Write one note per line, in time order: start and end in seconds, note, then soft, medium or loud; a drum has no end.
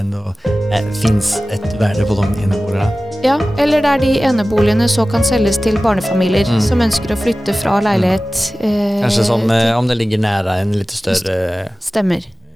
0.45 1.01 G#1 medium
0.45 1.62 G#2 medium
0.45 0.75 G#4 medium
0.45 1.33 A#4 medium
0.45 1.36 C5 medium
0.45 kick loud
0.45 shaker soft
0.61 shaker soft
0.75 3.10 D#4 medium
0.75 shaker medium
0.91 shaker soft
1.05 1.17 G#1 medium
1.05 2.23 G#3 medium
1.05 kick loud
1.05 snare loud
1.05 shaker soft
1.20 shaker soft
1.32 1.63 G#4 medium
1.32 2.51 A#4 medium
1.32 1.39 F5 medium
1.32 shaker medium
1.50 shaker soft
1.62 2.81 G#2 medium
1.62 2.18 D#5 medium
1.62 kick loud
1.62 shaker soft
1.80 shaker soft
1.93 2.33 C2 medium
1.93 4.27 C4 medium
1.93 2.22 C5 medium
1.93 shaker medium
2.09 shaker soft
2.23 3.40 G#3 medium
2.23 kick loud
2.23 snare loud
2.23 shaker soft
2.38 2.50 G#1 medium
2.38 shaker soft
2.51 2.81 G#4 medium
2.51 2.81 A#4 medium
2.51 2.79 D#5 medium
2.51 shaker medium
2.67 shaker soft
2.80 3.98 G#2 medium
2.80 3.69 A#4 medium
2.80 3.35 F5 loud
2.80 kick loud
2.80 shaker soft
2.97 shaker soft
3.11 5.23 D#4 medium
3.11 shaker medium
3.26 shaker soft
3.40 3.53 G#1 medium
3.40 4.58 G#3 medium
3.40 3.69 G#4 medium
3.40 kick loud
3.40 snare loud
3.40 shaker soft
3.55 shaker soft
3.69 4.86 A#4 medium
3.69 3.97 D#5 medium
3.69 shaker medium
3.85 shaker soft
3.98 5.23 G#2 medium
3.98 4.55 C5 medium
3.98 4.27 C5 medium
3.98 kick loud
3.98 shaker soft
4.15 shaker soft
4.28 5.23 C4 medium
4.28 shaker medium
4.44 shaker soft
4.56 5.13 G#1 medium
4.56 5.75 G#3 medium
4.56 4.86 G#4 medium
4.56 4.98 C5 medium
4.56 kick loud
4.56 snare loud
4.56 shaker soft
4.74 shaker soft
4.88 5.17 A#4 medium
4.88 shaker medium
5.15 5.72 C#2 medium
5.15 9.84 C#3 medium
5.15 6.34 C#3 medium
5.15 9.84 C#4 medium
5.15 9.84 E4 medium
5.15 9.84 G#4 medium
5.15 6.05 G#4 medium
5.15 6.00 C#5 loud
5.15 kick loud
5.15 shaker soft
5.33 shaker soft
5.46 7.81 E4 medium
5.46 5.74 G#4 medium
5.46 shaker medium
5.62 shaker soft
5.69 shaker soft
5.76 5.88 C#2 medium
5.76 6.93 G#3 medium
5.76 kick loud
5.76 snare loud
5.76 shaker soft
5.84 shaker soft
5.91 shaker soft
6.04 7.22 G#4 medium
6.04 6.33 C#5 medium
6.04 6.10 E5 loud
6.04 shaker medium
6.32 7.51 C#3 medium
6.32 6.88 D#5 medium
6.32 kick loud
6.32 shaker soft
6.58 shaker soft
6.63 7.04 E2 medium
6.63 8.99 C#4 medium
6.63 6.91 G#4 medium
6.63 shaker medium
6.79 shaker soft
6.93 8.10 G#3 medium
6.93 kick loud
6.93 snare medium
6.93 shaker soft
7.08 7.20 C#2 medium
7.08 shaker soft
7.21 7.52 G#4 medium
7.21 7.28 D#5 medium
7.21 shaker medium
7.38 shaker soft
7.43 shaker soft
7.48 8.69 C#3 medium
7.48 7.57 E5 loud
7.48 kick loud
7.48 shaker soft
7.53 8.40 G#4 medium
7.53 7.80 G#4 loud
7.53 shaker soft
7.57 7.65 D#5 loud
7.57 shaker soft
7.62 8.06 E5 loud
7.62 shaker soft
7.67 shaker soft
7.82 10.44 E4 medium
7.82 shaker medium
7.96 shaker soft
8.10 8.23 C#2 medium
8.10 9.29 G#3 medium
8.10 8.39 C#5 medium
8.10 kick loud
8.10 snare loud
8.10 shaker soft
8.25 shaker soft
8.38 9.58 G#4 medium
8.38 8.69 E5 medium
8.38 shaker medium
8.55 shaker soft
8.67 10.44 C#3 medium
8.67 8.98 G#4 medium
8.67 9.25 G#5 loud
8.67 kick loud
8.67 shaker soft
8.73 shaker soft
8.77 shaker soft
8.81 shaker soft
8.85 shaker soft
8.88 shaker soft
8.92 shaker soft
8.95 shaker soft
8.99 10.44 C#4 medium
8.99 shaker medium
9.13 9.26 G#1 medium
9.13 shaker soft
9.26 9.41 E2 medium
9.26 10.44 G#3 medium
9.26 9.69 G#5 medium
9.26 kick loud
9.26 snare medium
9.26 shaker soft
9.43 shaker soft
9.57 10.43 G#4 medium
9.57 9.86 D#5 medium
9.57 shaker medium
9.72 shaker soft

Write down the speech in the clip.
ennå eh, et verde värde på de eneboligene? Ja, eller der de eneboligene så kan selges til barnefamilier Mm. som ønsker å flytte fra leilighet. Mm. Kanskje som eh, om det ligger nære en litt større Stemmer.